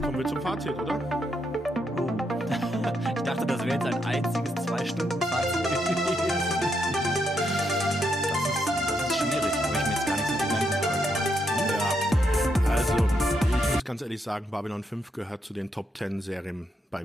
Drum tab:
HH |xxxxxxxxxxxxxxxx|xxxxxxxxxxxxxxxx|xxxxxxxxxxxxxxxx|xxxxxxxxxxxxxxxx|
BD |----------------|----------------|----------------|----------------|

HH |xxxxxxxxxxxxxxxx|xxxxxxxxxxxxxxxx|xxxxxxxxxxxxxxxx|xxoxxxoxxxoxxxox|
BD |----------------|----------------|----------------|o---o---o---o---|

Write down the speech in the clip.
Kommen wir zum Fazit, oder? Oh, ich dachte, das wäre jetzt ein einziges Zwei-Stunden-Fazit gewesen. Das ist, das ist schwierig. Habe ich mir jetzt gar nicht so Gedanken drüber gemacht. Du? Ja, also ich muss ganz ehrlich sagen, Babylon 5 gehört zu den Top 10 Serien bei